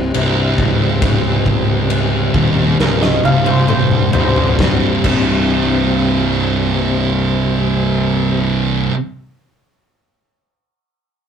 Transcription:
Already playing: C1 C3 G3 C4
0.14 C1 C2, crash
0.58 C#1 C#2, kick
1.02 kick, crash
1.46 kick
1.90 crash
2.34 D#1 D#2, kick
2.79 C#1 C#2 A#4, snare
3.02 D#5, snare
3.23 C1 C2 F5, high tom
3.46 C5, high tom
3.68 C5, mid tom
3.91 mid tom
4.13 C#1 C#2 C5, floor tom
4.36 floor tom
4.57 C1 C2 G2 C3 G3 C4, kick, snare
4.61 C3
5.03 C1 C2 G2, kick, crash
5.07 C3

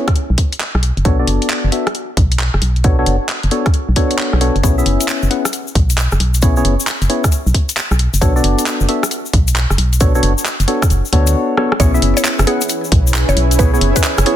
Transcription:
0.08 kick, cross-stick, closed hi-hat
0.16 closed hi-hat
0.30 B1
0.38 kick, open hi-hat
0.52 closed hi-hat
0.60 clap, closed hi-hat
0.75 B1, cross-stick
0.83 open hi-hat
0.97 F#1, closed hi-hat
1.05 B1 B3 D4 F#4 A4 C#5, kick, closed hi-hat
1.19 B3 D4 F#4 A4 D5
1.27 F#1, open hi-hat
1.42 open hi-hat
1.50 clap, closed hi-hat
1.64 F#1
1.72 B3 D4 F#4 A4 E5, open hi-hat
1.87 cross-stick, closed hi-hat
1.95 closed hi-hat
2.17 B1, kick, open hi-hat
2.32 closed hi-hat
2.39 clap, closed hi-hat
2.54 F#1, cross-stick
2.62 B1, open hi-hat
2.76 closed hi-hat
2.84 B3 D4 F#4 A4 C#5, kick, closed hi-hat
2.99 B3 D4 F#4 A4 C#5
3.06 F#1, open hi-hat
3.29 clap, closed hi-hat
3.43 F#1, open hi-hat
3.51 B3 D4 F#4 A4 C#5, open hi-hat
3.66 kick, cross-stick, closed hi-hat
3.74 closed hi-hat
3.89 B1
3.96 B3 D4 F#4 A4 C#5, kick, open hi-hat
4.11 closed hi-hat
4.19 clap, closed hi-hat
4.33 B1, cross-stick
4.41 B3 D4 F#4 A4 C#5, open hi-hat
4.56 F#1, closed hi-hat
4.63 B1 B3 C#4 E4 G#4 C#5, kick, closed hi-hat, shaker
4.78 B3 C#4 E4 G#4 E5, shaker
4.86 F#1, open hi-hat
5.00 open hi-hat, shaker
5.08 clap, closed hi-hat, shaker
5.22 F#1, shaker
5.30 B3 C#4 E4 G#4 F#5, open hi-hat
5.45 cross-stick, closed hi-hat, shaker
5.53 closed hi-hat, shaker
5.67 shaker
5.75 B1, kick, open hi-hat
5.90 closed hi-hat, shaker
5.98 clap, closed hi-hat, shaker
6.11 F#1, cross-stick, shaker
6.20 B1, open hi-hat
6.34 closed hi-hat, shaker
6.42 B3 C#4 E4 G#4 C#5, kick, closed hi-hat, shaker
6.56 B3 C#4 E4 G#4 C#5, shaker
6.65 F#1, open hi-hat
6.80 shaker
6.87 clap, closed hi-hat, shaker
7.02 F#1, open hi-hat, shaker
7.09 B3 C#4 E4 G#4 C#5, open hi-hat
7.24 kick, cross-stick, closed hi-hat, shaker
7.32 closed hi-hat, shaker
7.46 B1, shaker
7.54 kick, open hi-hat
7.69 closed hi-hat, shaker
7.77 clap, closed hi-hat, shaker
7.91 B1, cross-stick, shaker
7.99 open hi-hat
8.14 F#1, closed hi-hat, shaker
8.21 B1 B3 D4 F#4 A4 C#5, kick, closed hi-hat, shaker
8.36 B3 D4 F#4 A4 D5, shaker
8.44 F#1, open hi-hat
8.59 open hi-hat, shaker
8.66 clap, closed hi-hat, shaker
8.80 F#1, shaker
8.89 B3 D4 F#4 A4 E5, open hi-hat
9.03 cross-stick, closed hi-hat, shaker
9.11 closed hi-hat, shaker
9.26 shaker
9.33 B1, kick, open hi-hat
9.48 closed hi-hat, shaker
9.56 clap, closed hi-hat, shaker
9.70 F#1, cross-stick, shaker
9.78 B1, open hi-hat
9.93 closed hi-hat, shaker
10.00 B3 D4 F#4 A4 C#5, kick, closed hi-hat, shaker
10.15 B3 D4 F#4 A4 C#5, shaker
10.23 F#1, open hi-hat
10.38 shaker
10.45 clap, closed hi-hat, shaker
10.60 F#1, open hi-hat, shaker
10.68 B3 D4 F#4 A4 C#5, open hi-hat
10.82 kick, cross-stick, closed hi-hat, shaker
10.90 F#1, closed hi-hat, shaker
11.05 shaker
11.13 D2 B3 D4 F#4 A4 C#5, kick, open hi-hat
11.27 closed hi-hat, shaker
11.57 B3 D4 F#4 A4 C#5, cross-stick
11.72 cross-stick
11.80 B1 B3 C#4 E4 G#4 B4 C#5, kick, closed hi-hat, shaker
11.94 B3 C#4 E4 G#4 C#5 E5, shaker
12.02 F#1, open hi-hat
12.17 C#5, open hi-hat, shaker
12.24 G#5, clap, shaker
12.39 F#1, cross-stick, closed hi-hat, shaker
12.47 B3 C#4 E4 G#4 F#5, open hi-hat
12.61 closed hi-hat, shaker
12.69 closed hi-hat, shaker
12.79 B5
12.84 shaker
12.92 B1, kick, open hi-hat
13.07 shaker
13.14 clap, shaker
13.29 F#1 C#5, closed hi-hat, shaker
13.37 B1, open hi-hat
13.51 closed hi-hat, shaker
13.59 B3 C#4 E4 G#4 B4 C#5, kick, closed hi-hat, shaker
13.74 B3 C#4 E4 G#4 C#5, shaker
13.81 F#1, open hi-hat
13.96 B4, kick, closed hi-hat, shaker
14.03 clap, shaker
14.18 F#1, cross-stick, open hi-hat, shaker
14.26 B3 C#4 E4 G#4 C#5, open hi-hat

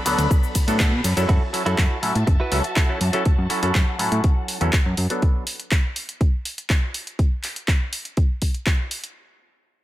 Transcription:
Already playing: A4 D5 B5
0.05 D2 F#3 B3 D4 A4, muted clean electric guitar stroke, open hi-hat, ride, cabasa
0.18 D2, muted clean electric guitar stroke, closed hi-hat, cabasa
0.31 kick, closed hi-hat, cabasa
0.43 cabasa
0.55 kick, open hi-hat, ride, cabasa
0.67 A2 F#3 B3 D4 A4, closed hi-hat, cabasa
0.80 B3 D4 F#4 A4, kick, clap, closed hi-hat, cabasa
0.92 B2
1.04 F#2, muted clean electric guitar stroke, open hi-hat, ride, cabasa
1.17 F#2 F#3 C#4 E4 A4, closed hi-hat, cabasa
1.29 F#2 E4 F#4 A4 E5 A5, kick, closed hi-hat
1.53 F#3 C#4 E4 A4, muted clean electric guitar stroke, open hi-hat
1.65 F#2 F#3 C#4 E4 F#4 A4, closed hi-hat
1.78 F#2, kick, clap, closed hi-hat
2.02 A2 F#3 C#4 E4 A4, open hi-hat
2.15 A2, closed hi-hat
2.27 F#1, muted clean electric guitar stroke, kick, closed hi-hat
2.40 E4 F#4 B4
2.52 C#2 F#3 C#4 E4 A4, open hi-hat
2.64 closed hi-hat
2.76 E4 F#4 A4, kick, clap, closed hi-hat
2.88 F#3 C#4 E4 A4
3.01 F#2, open hi-hat
3.13 F#3 C#4 E4 A4, muted clean electric guitar stroke, closed hi-hat
3.25 F#2 F#5, kick, closed hi-hat
3.38 F#2
3.49 F#3 C#4 E4 A4, open hi-hat
3.62 F#2 F#3 C#4 E4 A4, closed hi-hat
3.75 F#2, kick, clap, closed hi-hat
3.99 A2 F#3 C#4 E4 A4, open hi-hat
4.12 A2, closed hi-hat
4.24 kick, closed hi-hat
4.48 open hi-hat
4.61 E2 F#3 C#4 E4 A4, closed hi-hat
4.73 kick, clap, closed hi-hat
4.86 F#2
4.97 F#2, open hi-hat
5.10 F#3 B3 D4 A4, closed hi-hat
5.22 kick, closed hi-hat
5.47 open hi-hat
5.60 closed hi-hat
5.71 kick, clap, closed hi-hat
5.96 open hi-hat
6.09 closed hi-hat
6.21 kick, closed hi-hat
6.45 open hi-hat
6.58 closed hi-hat
6.70 kick, clap, closed hi-hat
6.94 open hi-hat
7.07 closed hi-hat
7.19 kick, closed hi-hat
7.44 clap, open hi-hat
7.56 closed hi-hat
7.68 kick, clap, closed hi-hat
7.93 open hi-hat
8.05 closed hi-hat
8.17 kick, closed hi-hat
8.42 kick, open hi-hat
8.54 closed hi-hat
8.67 kick, clap, closed hi-hat
8.91 open hi-hat
9.04 closed hi-hat

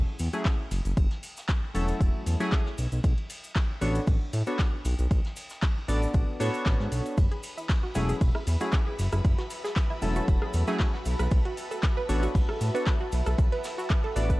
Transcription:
0.19 E2, open hi-hat, ride, cabasa
0.33 F#3 A3 C#4 E4 G#4, closed hi-hat, cabasa
0.45 kick, snare, clap, ride, cabasa
0.71 F#1, snare, open hi-hat, ride, cabasa
0.85 F#1, closed hi-hat, cabasa
0.97 F#1, kick, closed hi-hat, ride, cabasa
1.11 snare, closed hi-hat
1.23 open hi-hat, ride, cabasa
1.37 snare, cabasa
1.48 kick, snare, clap, closed hi-hat, ride, cabasa
1.74 E1 F#3 A3 C#4 E4 A4, open hi-hat, ride, cabasa
1.88 closed hi-hat, cabasa
2.00 E1, kick, closed hi-hat, ride, cabasa
2.26 E2, open hi-hat, ride, cabasa
2.40 F#3 A3 C#4 E4 G#4, closed hi-hat, ride, cabasa
2.51 kick, snare, clap, ride, cabasa
2.66 snare
2.78 B1, open hi-hat, ride, cabasa
2.92 B1, closed hi-hat, cabasa
3.04 B1, kick, closed hi-hat, ride, cabasa
3.18 closed hi-hat
3.30 open hi-hat, ride, cabasa
3.44 cabasa
3.56 kick, snare, clap, closed hi-hat, ride, cabasa
3.81 A1 B3 D4 F#4 A4 C#5, open hi-hat, ride, cabasa
3.95 closed hi-hat, ride, cabasa
4.07 A1, kick, closed hi-hat, open hi-hat, cabasa
4.32 A2, open hi-hat, ride, cabasa
4.47 B3 D4 F#4 A4 C#5, closed hi-hat, cabasa
4.59 kick, snare, clap, ride, cabasa
4.84 B1, snare, open hi-hat, ride, cabasa
4.99 B1, closed hi-hat, cabasa
5.10 B1, kick, closed hi-hat, ride, cabasa
5.25 snare, closed hi-hat
5.36 open hi-hat, ride, cabasa
5.50 snare, cabasa
5.62 kick, snare, clap, closed hi-hat, ride, cabasa
5.88 A1 B3 D4 F#4 A4 D5, open hi-hat, ride, cabasa
6.02 closed hi-hat, cabasa
6.14 A1, kick, closed hi-hat, ride, cabasa
6.40 A2 B3 D4 F#4 A4 C#5, open hi-hat, ride, cabasa
6.54 closed hi-hat, ride, cabasa
6.66 A1, kick, snare, clap, ride, cabasa
6.80 G#2, snare
6.92 B1, open hi-hat, cabasa
7.06 closed hi-hat, cabasa
7.17 F#1 F#4 B4 B5, kick, closed hi-hat, ride, cabasa
7.30 G#4 E5, closed hi-hat
7.43 B4, open hi-hat, ride, cabasa
7.57 E4, cabasa
7.69 kick, snare, clap, closed hi-hat, ride, cabasa
7.83 F#4
7.95 E1 F#3 A3 C#4 E4 G#4, open hi-hat, ride, cabasa
8.06 G#4 A5, closed hi-hat, ride, cabasa
8.21 E1, kick, closed hi-hat, open hi-hat, cabasa
8.35 E4, cross-stick
8.47 E2, open hi-hat, ride, cabasa
8.61 F#3 A3 C#4 E4 F#4 G#4, closed hi-hat, cabasa
8.72 kick, snare, clap, ride, cabasa
8.87 G#4
8.99 F#1, snare, open hi-hat, ride, cabasa
9.12 F#1 E4, cross-stick, closed hi-hat, cabasa
9.24 F#1, kick, closed hi-hat, ride, cabasa
9.38 F#4, snare, closed hi-hat
9.50 open hi-hat, ride, cabasa
9.64 G#4, snare, cabasa
9.76 kick, snare, clap, closed hi-hat, ride, cabasa
9.90 E4
10.02 E1 F#3 A3 C#4 E4 A4, open hi-hat, ride, cabasa
10.16 F#4, closed hi-hat, cabasa
10.28 E1, kick, closed hi-hat, ride, cabasa
10.42 G#4, cross-stick
10.53 E2, open hi-hat, ride, cabasa
10.67 F#3 A3 C#4 E4 G#4, closed hi-hat, ride, cabasa
10.79 kick, snare, clap, ride, cabasa
10.94 F#4, snare
11.05 B1, open hi-hat, ride, cabasa
11.19 B1 B4, cross-stick, closed hi-hat, cabasa
11.31 B1, kick, closed hi-hat, ride, cabasa
11.45 F#4, closed hi-hat
11.57 open hi-hat, ride, cabasa
11.71 A4, cabasa
11.83 kick, snare, clap, closed hi-hat, ride, cabasa
11.97 B4
12.09 A1 B3 D4 F#4 A4 C#5, open hi-hat, ride, cabasa
12.23 F#4, closed hi-hat, ride, cabasa
12.35 A1, kick, closed hi-hat, open hi-hat, cabasa
12.49 A4, cross-stick
12.61 A2, open hi-hat, ride, cabasa
12.75 B3 D4 F#4 A4 B4 C#5, closed hi-hat, cabasa
12.86 kick, snare, clap, ride, cabasa
13.01 F#4
13.11 B1, open hi-hat, ride, cabasa
13.26 B1 A4, cross-stick, closed hi-hat, cabasa
13.38 B1, kick, closed hi-hat, ride, cabasa
13.52 B4, closed hi-hat, ride
13.64 snare, open hi-hat, ride, cabasa
13.78 F#4, ride, cabasa
13.90 kick, clap, closed hi-hat, ride, cabasa
14.04 A4
14.16 A1 B3 D4 F#4 A4 D5, open hi-hat, ride, cabasa
14.30 B4, kick, closed hi-hat, cabasa

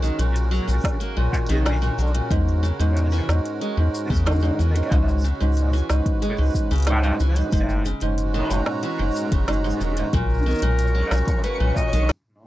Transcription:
Already playing: B1 G#3 C#4 F#4 A#4
0.02 D#3, shaker
0.19 B1 A#2, closed hi-hat, shaker
0.36 closed hi-hat, shaker
0.51 F#3, shaker
0.67 B1 A#2, shaker
0.84 kick, snare, closed hi-hat, shaker
1.00 A#3, closed hi-hat, shaker
1.17 B1 A#2
1.33 kick, shaker
1.49 B1 D#3, closed hi-hat, shaker
1.65 A#2, snare, closed hi-hat, shaker
1.82 A#2, shaker
1.98 B1 F#3, shaker
2.07 shaker
2.14 A#2, closed hi-hat
2.30 E2 G#2, kick, closed hi-hat, shaker
2.48 shaker
2.63 C#3, shaker
2.79 E2 G#2, closed hi-hat, shaker
2.97 closed hi-hat, shaker
3.12 E3, shaker
3.28 E2 G#2, snare, shaker
3.46 closed hi-hat, shaker
3.61 G#3, closed hi-hat, shaker
3.77 E2 G#2
3.94 shaker
4.10 E2 C#3, kick, shaker
4.26 G#2, snare, closed hi-hat, shaker
4.32 shaker
4.35 shaker
4.40 G#2, shaker
4.44 shaker
4.59 E2 E3, shaker
4.75 G#2, closed hi-hat, shaker
4.91 C#2 G#2, kick, closed hi-hat, shaker
5.09 shaker
5.24 C#3, shaker
5.40 C#2 G#2, shaker
5.57 closed hi-hat, shaker
5.73 E3, shaker
5.89 C#2 G#2, snare, shaker
5.94 B4
6.06 kick, closed hi-hat, shaker
6.22 G#3, closed hi-hat, shaker
6.38 C#2 G#2
6.55 kick, shaker
6.71 C#2 C#3, closed hi-hat, shaker
6.73 closed hi-hat
6.76 closed hi-hat
6.78 closed hi-hat
6.80 closed hi-hat
6.82 closed hi-hat
6.85 snare, closed hi-hat
6.87 G#2, closed hi-hat, shaker
7.03 G#2, shaker
7.20 C#2 E3, shaker
7.36 G#2, closed hi-hat, shaker
7.52 F#1 G#2 G#3, kick, closed hi-hat, shaker
7.69 shaker
7.85 C#3, shaker
8.01 F#1 G#2 C#4, closed hi-hat, shaker
8.18 closed hi-hat, shaker
8.23 F#4
8.34 D#3 A#5, shaker
8.50 F#1 G#2, shaker
8.66 snare
8.83 E3, closed hi-hat, shaker
8.99 F#1 G#2
9.16 shaker
9.32 F#1 C#3, kick, closed hi-hat, shaker
9.48 G#2, snare, closed hi-hat, shaker
9.64 G#2, shaker
9.80 E1 D#3, shaker
9.97 G#2, closed hi-hat, shaker
10.13 B1 A#2 A#4 C#5 C#6, kick, closed hi-hat, shaker
10.30 shaker
10.34 shaker
10.38 shaker
10.42 shaker
10.46 D#3, shaker
10.50 shaker
10.55 shaker
10.58 B1, closed hi-hat, shaker
10.62 A#2, shaker
10.79 closed hi-hat, shaker
10.87 shaker
10.95 F#3
11.11 B1 A#2, snare, shaker
11.27 kick, closed hi-hat, shaker
11.44 A#3 B4, closed hi-hat, shaker
11.60 B1 A#2
11.76 D#5, kick, shaker
11.93 B1 D#3, closed hi-hat, shaker

